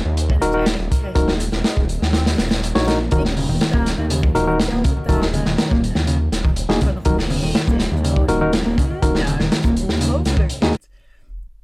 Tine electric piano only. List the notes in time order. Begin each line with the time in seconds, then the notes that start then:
0.41 D#4 F#4 A#4
0.54 D#4 F#4 A#4
1.15 D#4 F#4 A#4
2.75 D#4 F#4 C#5
2.87 D#4 F#4 A#4
3.12 D#4 F#4 A#4
4.35 D#4 F#4 A#4
4.47 D#4 F#4 A#4
5.09 D#4 F#4 A#4
6.69 D#4 F#4 G#4
7.06 D#4 F#4 A#4
8.29 D#4 F#4 A#4
8.41 D#4 F#4 A#4
9.02 D#4 F#4 A#4
10.62 D#4 F#4 G#4